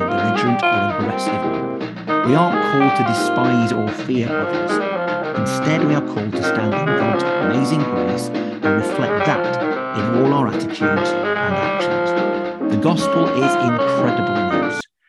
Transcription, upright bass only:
0.00 0.16 D#2 medium
0.18 0.44 G2 medium
0.44 0.71 A#2 medium
0.72 0.98 D#2 medium
0.98 1.25 G2 medium
1.26 1.52 F2 medium
1.53 1.68 C2 medium
1.80 2.06 A#1 medium
2.07 2.33 G#1 medium
2.34 2.61 G1 medium
2.61 2.88 F1 medium
2.88 3.15 G1 medium
3.16 3.42 G#1 medium
3.43 3.70 A#1 medium
3.71 3.97 D#2 medium
3.98 4.24 C2 medium
4.26 4.52 F2 medium
4.53 4.79 D#2 medium
4.80 5.06 F2 medium
5.07 5.33 C#2 medium
5.34 5.60 C2 medium
5.61 5.88 A#1 medium
5.89 6.15 F1 medium
6.16 6.42 A1 medium
6.43 6.70 A#1 medium
6.71 6.97 C2 medium
6.98 7.24 C#2 medium
7.25 7.51 F2 medium
7.52 7.67 G2 medium
7.67 muted upright bass stroke soft
7.80 8.06 A2 medium
8.07 8.33 B2 medium
8.34 8.61 A2 medium
8.62 8.88 G2 medium
8.89 9.15 F2 medium
9.16 9.42 D#2 medium
9.43 9.52 C2 medium
9.52 9.60 A#1 medium
9.61 9.70 G1 medium
9.70 9.97 G1 medium
9.98 10.24 A#1 medium
10.25 10.51 C2 medium
10.53 10.67 G1 medium
10.69 muted upright bass stroke soft
10.80 11.06 F1 medium
11.08 11.34 G#1 medium
11.35 11.61 C2 medium
11.62 11.88 D#2 medium
11.89 12.16 F2 medium
12.16 12.43 G2 medium
12.43 12.69 F2 medium
12.69 12.97 A2 medium
12.98 13.24 F2 medium
13.25 13.52 D#2 medium
13.53 13.79 C#2 medium
13.80 14.07 C2 medium
14.07 14.34 B1 medium
14.35 14.61 G#1 medium
14.62 14.81 A#1 medium

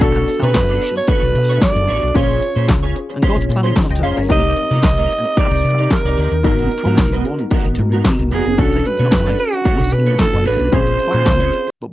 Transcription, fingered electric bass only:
0.01 0.24 B1 loud
0.42 0.56 B2 medium
0.55 0.77 F#2 loud
1.22 1.33 B1 medium
1.35 1.57 B2 loud
1.76 1.86 F#2 medium
1.88 2.00 A1 medium
2.03 2.13 B1 medium
2.15 2.38 A#1 loud
2.56 2.71 A#2 medium
2.69 2.92 C#2 medium
3.36 3.47 A#1 loud
3.49 3.72 A#2 loud
3.90 4.01 C#2 medium
4.03 4.15 F1 medium
4.17 4.28 G1 medium
4.30 4.52 C2 loud
4.71 4.81 C3 medium
4.84 5.06 C2 medium
5.51 5.62 C2 loud
5.64 5.86 C3 loud
6.05 6.15 C2 medium
6.17 6.29 D2 medium
6.32 6.42 D#2 medium
6.44 6.67 G#1 loud
6.85 6.96 G#2 medium
6.98 7.20 B1 loud
7.66 7.76 G#1 medium
7.78 8.01 G#2 loud
8.19 8.30 C2 medium
8.32 8.44 F1 medium
8.46 8.56 F#1 medium
8.58 8.81 B1 loud
8.99 9.13 B2 medium
9.12 9.34 F#2 loud
9.80 9.91 B1 loud
9.92 10.15 B2 loud
10.34 10.44 F#2 medium
10.46 10.58 A1 medium
10.60 10.71 B1 medium
10.73 10.95 A#1 loud
11.14 11.28 A#2 medium
11.26 11.49 C#2 medium

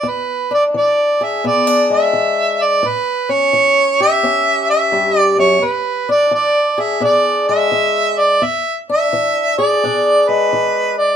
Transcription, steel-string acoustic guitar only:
0.03 0.69 E2 medium
0.51 1.44 D4 medium
0.74 1.39 E3 medium
1.21 2.81 G#4 medium
1.44 2.09 B2 medium
1.44 1.67 B3 medium
1.67 2.83 D4 medium
1.90 2.81 G#3 soft
2.13 2.78 E3 medium
2.83 3.48 A2 medium
3.29 4.23 C#4 medium
3.53 4.18 E3 medium
4.00 5.60 G4 medium
4.23 4.88 E2 medium
4.23 5.60 C#4 medium
4.92 5.38 G2 medium
5.38 5.62 F#2 medium
5.63 6.27 E2 medium
6.09 7.01 D4 medium
6.31 6.97 E3 medium
6.78 8.38 G#4 medium
7.00 7.66 B2 medium
7.00 8.38 D4 soft
7.49 8.39 G#3 medium
7.72 8.37 E3 medium
8.42 9.07 E2 medium
8.89 9.82 D4 medium
9.13 9.77 E3 medium
9.58 11.16 G#4 medium
9.84 10.47 B2 medium
9.84 11.16 D4 medium
10.29 11.16 G#3 medium
10.53 11.16 E3 medium

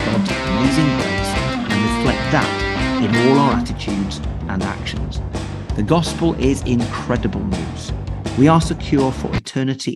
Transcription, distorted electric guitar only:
0.00 0.11 G2 loud
0.00 0.11 G3 medium
0.12 muted distorted electric guitar stroke medium
0.27 0.63 C3 loud
0.27 0.64 C4 loud
0.64 0.99 C3 medium
0.64 1.00 C4 loud
0.98 1.34 G3 loud
0.98 1.34 G4 loud
1.32 1.49 C3 loud
1.32 1.52 C4 loud
1.50 muted distorted electric guitar stroke medium
1.69 2.06 A#3 loud
1.69 2.06 A#4 loud
2.05 2.41 C3 loud
2.05 2.42 C4 loud
2.41 2.78 G3 loud
2.41 2.78 G4 loud
2.76 2.94 C3 medium
2.76 2.96 C4 loud
2.95 muted distorted electric guitar stroke medium
3.12 3.49 A#3 loud
3.12 3.50 A#4 loud
9.33 9.38 G2 medium
9.33 9.38 D3 medium

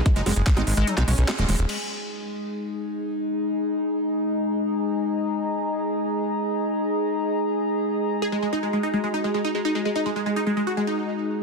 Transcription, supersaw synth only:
0.06 0.10 G#3 medium
0.16 0.20 D#4 loud
0.26 0.31 G#3 medium
0.36 0.41 G#3 medium
0.47 0.51 G#3 medium
0.57 0.61 D#4 loud
0.67 0.71 G#3 medium
0.77 0.82 G#3 medium
0.87 0.92 D#4 medium
0.98 1.02 G#3 medium
1.08 1.61 C#4 loud
8.22 8.26 G#4 loud
8.32 8.37 G#3 medium
8.43 8.47 G#3 medium
8.53 8.57 D#4 medium
8.63 8.67 G#3 medium
8.73 8.77 G#3 medium
8.83 8.88 D#4 medium
8.93 8.98 G#3 medium
9.04 9.08 G#3 medium
9.14 9.18 D#4 medium
9.24 9.28 G#3 medium
9.34 9.39 G#3 medium
9.45 9.49 D#4 medium
9.55 9.59 G#3 medium
9.65 9.69 D#4 loud
9.75 9.80 G#3 medium
9.85 9.90 G#3 medium
9.96 10.00 D#4 medium
10.06 10.10 G#3 medium
10.16 10.20 G#3 medium
10.26 10.31 G#3 medium
10.36 10.41 D#4 medium
10.47 10.51 G#3 medium
10.57 10.61 G#3 medium
10.67 10.71 F#4 medium
10.77 10.82 G#3 medium
10.87 11.40 D#4 loud

